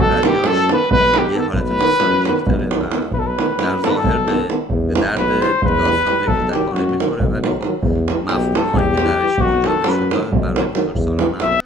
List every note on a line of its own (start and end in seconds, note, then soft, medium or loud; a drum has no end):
0.00 0.23 B1 medium
0.00 0.25 A4 loud
0.00 0.26 A4 medium
0.23 0.31 D#3 medium
0.23 0.32 B3 medium
0.23 0.50 G4 medium
0.23 0.48 G4 loud
0.23 davul high medium
0.33 davul high soft
0.44 0.70 F#2 medium
0.44 0.72 A4 loud
0.44 davul high medium
0.49 0.73 A4 medium
0.57 davul high soft
0.69 0.77 D#3 medium
0.69 0.79 B3 medium
0.69 davul high medium
0.73 0.92 B4 medium
0.73 0.91 B4 medium
0.90 1.26 B1 medium
0.90 1.20 B4 loud
0.90 1.18 B4 loud
0.90 davul low loud
1.14 1.22 D#3 medium
1.14 1.23 B3 medium
1.14 1.34 G4 medium
1.14 davul high medium
1.19 1.37 G4 medium
1.34 1.43 D#3 medium
1.34 1.43 B3 medium
1.34 1.44 A4 medium
1.34 1.47 A4 medium
1.53 1.80 B1 medium
1.53 2.69 B4 loud
1.53 davul low medium
1.58 2.70 B4 medium
1.68 davul high soft
1.81 1.90 D#3 medium
1.81 1.89 B3 soft
1.81 davul high medium
1.91 davul high soft
2.00 2.28 F#2 medium
2.00 davul high medium
2.13 davul high soft
2.25 2.36 D#3 medium
2.25 2.36 B3 medium
2.25 davul high medium
2.36 davul high soft
2.47 2.84 B1 medium
2.47 davul low loud
2.59 davul high soft
2.71 2.81 D#3 medium
2.71 2.81 B3 medium
2.71 davul high medium
2.81 davul high soft
2.92 3.00 D#3 medium
2.92 3.01 B3 soft
2.92 davul high medium
3.02 davul high soft
3.11 3.38 B1 medium
3.11 3.21 B4 medium
3.11 davul low medium
3.19 3.29 A4 medium
3.27 3.85 B4 medium
3.38 3.47 D#3 medium
3.38 3.48 B3 soft
3.38 davul high medium
3.58 3.84 F#2 medium
3.58 davul high medium
3.71 davul high soft
3.84 3.94 D#3 medium
3.84 3.94 B3 medium
3.84 3.92 A4 medium
3.84 davul high medium
3.90 3.98 B4 medium
3.95 4.49 A4 medium
3.95 davul high soft
4.04 4.40 B1 medium
4.04 davul low medium
4.28 4.37 D#3 medium
4.28 4.38 B3 medium
4.28 davul high medium
4.49 4.57 D#3 medium
4.49 4.58 B3 medium
4.49 davul high medium
4.69 4.95 E2 medium
4.69 davul low medium
4.93 5.04 E3 medium
4.93 5.02 G3 medium
4.93 davul high medium
5.15 5.41 B1 loud
5.15 5.43 B4 medium
5.15 davul high medium
5.31 davul high soft
5.40 5.50 E3 medium
5.40 5.49 G3 medium
5.40 5.63 C5 loud
5.40 davul high medium
5.52 davul high soft
5.62 5.98 E2 medium
5.62 6.29 B4 loud
5.62 davul low medium
5.85 5.95 E3 medium
5.85 5.93 G3 medium
5.85 davul high medium
6.07 6.16 E3 medium
6.07 6.16 G3 medium
6.07 davul high medium
6.25 6.51 B1 medium
6.25 6.51 A4 medium
6.25 davul low medium
6.52 6.62 D#3 medium
6.52 6.63 F#3 medium
6.52 6.74 G4 medium
6.52 davul high medium
6.72 6.98 F#2 medium
6.72 6.98 F#4 medium
6.76 davul high medium
6.89 davul high soft
7.00 7.08 D#3 medium
7.00 7.09 F#3 soft
7.00 davul high medium
7.11 davul high soft
7.18 7.54 B1 medium
7.18 davul low medium
7.42 7.50 D#3 soft
7.42 7.53 F#3 medium
7.42 davul high medium
7.63 7.72 D#3 medium
7.63 davul high medium
7.67 7.74 F#3 medium
7.83 8.08 E2 medium
7.83 davul low medium
7.96 davul high soft
8.08 8.18 E3 medium
8.08 davul high medium
8.12 8.20 G3 medium
8.29 8.56 B1 loud
8.29 8.58 G4 medium
8.29 davul high medium
8.54 8.62 E3 medium
8.54 8.65 G3 soft
8.54 8.79 A4 medium
8.54 davul high medium
8.64 davul high soft
8.74 9.12 E2 medium
8.74 9.42 G4 medium
8.74 davul low loud
8.97 9.08 E3 soft
8.97 davul high medium
9.03 9.10 G3 medium
9.09 davul high soft
9.21 9.29 E3 medium
9.21 9.30 G3 medium
9.38 9.64 B1 medium
9.38 9.68 F#4 medium
9.38 davul low medium
9.64 9.74 D#3 medium
9.64 9.74 F#3 soft
9.64 9.91 A4 medium
9.64 davul high medium
9.84 10.10 F#2 loud
9.84 davul high medium
9.90 10.13 B4 medium
9.99 davul high soft
10.11 10.20 D#3 medium
10.11 10.20 F#3 medium
10.11 davul high medium
10.23 davul high soft
10.31 10.66 B1 medium
10.31 davul low loud
10.54 10.62 D#3 medium
10.54 10.63 F#3 medium
10.54 davul high medium
10.75 10.83 D#3 medium
10.75 10.83 F#3 medium
10.75 davul high medium
10.94 11.20 E2 medium
10.94 davul low medium
11.19 11.28 E3 medium
11.19 11.28 G3 medium
11.19 davul high medium
11.40 11.60 B1 medium
11.40 11.60 E5 medium
11.40 davul high medium
11.52 davul high soft